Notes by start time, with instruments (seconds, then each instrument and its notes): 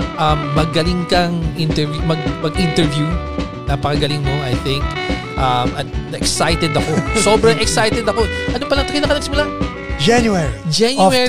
0.00 steel-string acoustic guitar A3 D4 F#4 A4, tenor saxophone E4, kick
0.14 tenor saxophone D4, steel-string acoustic guitar D4 F#4 A4, snare
0.28 upright bass G2, steel-string acoustic guitar D3 A3 D4 F#4 A4, tenor saxophone E4, kick, snare
0.42 tenor saxophone D4, steel-string acoustic guitar D4 F#4 A4, snare
0.50 snare
0.56 upright bass B2, steel-string acoustic guitar A3 D4 F#4 A4, kick, snare, hi-hat pedal
0.70 tenor saxophone B3, steel-string acoustic guitar D4 F#4 A4, snare
0.78 snare
0.85 steel-string acoustic guitar D3 A3 D4 F#4 A4, kick, snare
0.99 steel-string acoustic guitar D4 F#4 A4, snare
1.07 snare
1.13 upright bass G2, steel-string acoustic guitar A3 D4 F#4 A4, kick, snare, hi-hat pedal
1.27 upright bass B2, steel-string acoustic guitar D4 F#4 A4, snare
1.42 upright bass C3, steel-string acoustic guitar D3 A3 D4 F#4 A4, kick, snare
1.56 steel-string acoustic guitar F#4 A4, snare
1.60 steel-string acoustic guitar D4, snare
1.70 upright bass B2, steel-string acoustic guitar A3 D4 F#4, kick, snare, hi-hat pedal
1.74 steel-string acoustic guitar A4
1.84 tenor saxophone D4, steel-string acoustic guitar D4 F#4 A4, snare
1.92 snare
1.98 upright bass G1, steel-string acoustic guitar G3 D4 G4 B4, tenor saxophone F#4, kick, snare
2.12 steel-string acoustic guitar G4 B4, snare
2.17 steel-string acoustic guitar D4, snare
2.26 upright bass G1, steel-string acoustic guitar G3 D4 G4 B4, tenor saxophone E4, kick, snare, hi-hat pedal
2.41 tenor saxophone D4, steel-string acoustic guitar D4 G4 B4, snare
2.48 snare
2.54 upright bass C2, steel-string acoustic guitar G3 D4 G4 B4, tenor saxophone F#4, kick, snare
2.69 steel-string acoustic guitar D4 G4 B4, snare
2.82 steel-string acoustic guitar G3 D4 G4, tenor saxophone E4, kick, snare, hi-hat pedal
2.86 steel-string acoustic guitar B4
2.96 steel-string acoustic guitar D4 G4 B4, snare
3.04 snare
3.10 upright bass D2, steel-string acoustic guitar D3 A3 D4 F#4 A4, tenor saxophone D4, kick, snare
3.25 steel-string acoustic guitar D4 F#4 A4, snare
3.31 snare
3.38 upright bass G2, steel-string acoustic guitar A3 D4 F#4, kick, snare, hi-hat pedal
3.43 steel-string acoustic guitar A4
3.53 upright bass B2, steel-string acoustic guitar D4 F#4 A4, snare
3.66 upright bass C3, steel-string acoustic guitar D3 A3 D4 F#4 A4, kick, snare
3.81 steel-string acoustic guitar F#4 A4, snare
3.85 steel-string acoustic guitar D4
3.95 upright bass B2, steel-string acoustic guitar A3 D4 F#4, kick, snare, hi-hat pedal
3.99 steel-string acoustic guitar A4
4.09 steel-string acoustic guitar D4 F#4 A4, tenor saxophone F#4, snare
4.16 snare
4.22 upright bass D2, steel-string acoustic guitar D3 A3 D4 F#4 A4, tenor saxophone F#4, kick, snare
4.37 steel-string acoustic guitar D4 F#4 A4, snare
4.46 snare
4.51 upright bass D2, steel-string acoustic guitar A3 D4 F#4 A4, tenor saxophone E4, kick, snare, hi-hat pedal
4.66 tenor saxophone D4, steel-string acoustic guitar D4 F#4 A4, snare
4.75 snare
4.80 upright bass G2, steel-string acoustic guitar D3 A3 D4 F#4 A4, tenor saxophone E4, kick, snare
4.94 steel-string acoustic guitar D4 F#4 A4, tenor saxophone F#4, snare
5.08 upright bass B2, steel-string acoustic guitar A3 D4 F#4 A4, kick, snare, hi-hat pedal
5.23 steel-string acoustic guitar D4 F#4 A4, tenor saxophone A4, snare
5.30 snare
5.36 upright bass F#2, steel-string acoustic guitar D3 A3 D4 F#4 A4, kick, snare
5.50 steel-string acoustic guitar D4 F#4 A4, snare
5.58 snare
5.65 upright bass G2, steel-string acoustic guitar A3 D4 F#4 A4, kick, snare, hi-hat pedal
5.79 upright bass B2, steel-string acoustic guitar D4 F#4 A4, snare
5.86 snare
5.93 upright bass C3, steel-string acoustic guitar D3 A3 D4 F#4 A4, kick, snare
6.06 steel-string acoustic guitar F#4 A4, snare
6.10 steel-string acoustic guitar D4
6.21 upright bass B1, steel-string acoustic guitar A3 D4 F#4 A4, kick, snare, hi-hat pedal
6.34 steel-string acoustic guitar D4 F#4 A4, tenor saxophone F#4, snare
6.42 snare
6.49 upright bass A1, steel-string acoustic guitar A2 E3 A3 C#4 E4 A4, tenor saxophone A4, kick, snare
6.64 steel-string acoustic guitar A3 C#4 E4 A4, snare
6.72 snare
6.77 upright bass A1, steel-string acoustic guitar A3 C#4 E4 A4, tenor saxophone F#4, kick, snare, hi-hat pedal
6.92 steel-string acoustic guitar A3 C#4 E4 A4, tenor saxophone E4, snare
7.06 upright bass D2, steel-string acoustic guitar A2 E3 A3 C#4 E4 A4, tenor saxophone A4, kick, snare
7.20 steel-string acoustic guitar A3 C#4 E4 A4, snare
7.28 snare
7.35 upright bass F#1, steel-string acoustic guitar A3 C#4 E4 A4, kick, snare, hi-hat pedal
7.49 steel-string acoustic guitar A3 C#4 E4 A4, tenor saxophone A4, snare
7.56 snare
7.62 upright bass G1, steel-string acoustic guitar G3 D4 G4 B4, tenor saxophone B4, kick, snare
7.77 steel-string acoustic guitar D4 G4 B4, snare
7.85 snare
7.91 upright bass C2, steel-string acoustic guitar G3 D4 G4 B4, tenor saxophone A4, kick, snare, hi-hat pedal
8.05 upright bass E2, steel-string acoustic guitar D4 G4 B4, tenor saxophone G4, snare
8.18 upright bass E2, steel-string acoustic guitar G3 D4 G4 B4, tenor saxophone B4, kick, snare
8.33 steel-string acoustic guitar D4 G4 B4, snare
8.46 upright bass E2, steel-string acoustic guitar G3 D4 G4 B4, kick, snare, hi-hat pedal
8.61 tenor saxophone D4, steel-string acoustic guitar D4 G4 B4, snare
8.70 snare
8.76 upright bass D2, steel-string acoustic guitar D3 A3 D4 F#4 A4, tenor saxophone F#4, kick, snare
8.89 steel-string acoustic guitar D4 F#4 A4, snare
8.97 snare
9.04 upright bass D2, steel-string acoustic guitar A3 D4 F#4 A4, tenor saxophone E4, kick, snare, hi-hat pedal
9.17 steel-string acoustic guitar D4 F#4 A4, snare
9.26 snare
9.32 upright bass G1, steel-string acoustic guitar G3 D4 G4 B4, tenor saxophone D4, kick, snare
9.46 steel-string acoustic guitar G4 B4, snare
9.50 steel-string acoustic guitar D4
9.60 upright bass B1, steel-string acoustic guitar G3 D4 G4 B4, tenor saxophone B3, kick, snare, hi-hat pedal
9.74 tenor saxophone C#4, steel-string acoustic guitar D4 G4 B4, snare
9.82 snare
9.89 upright bass A1, steel-string acoustic guitar A2 E3 A3 C#4 E4 A4, kick, snare
10.03 steel-string acoustic guitar A3 C#4 E4 A4, snare
10.11 snare
10.17 upright bass D2, steel-string acoustic guitar A3 C#4 E4 A4, kick, snare, hi-hat pedal
10.31 upright bass F#2, steel-string acoustic guitar A3 C#4 E4 A4, snare
10.39 snare
10.45 kick, crash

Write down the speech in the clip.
Um, magaling kang interview, mag, mag-interview. Napakagaling mo, I think. Um, at excited ako. Sobrang excited ako. Ano pa lang, kailan ka nagsimula? January, January?